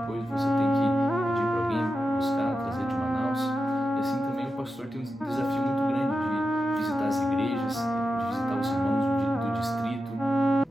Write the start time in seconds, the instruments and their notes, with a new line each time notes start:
Already playing: string section A#2
0.29 duduk C#4
1.10 duduk F4
1.17 duduk F#4
1.23 duduk F4
1.74 duduk D#4
1.88 duduk D#4
1.95 duduk C#4
2.54 duduk A#3
2.75 duduk C4
3.58 duduk C#4
5.20 string section A#2, duduk D#4
5.27 duduk C#4
6.10 duduk D#4
6.92 duduk C#4
7.49 duduk C#4
7.55 duduk C4
7.74 duduk A#3
8.35 duduk C4
8.56 duduk C#4
9.38 duduk A#3
10.19 duduk C#4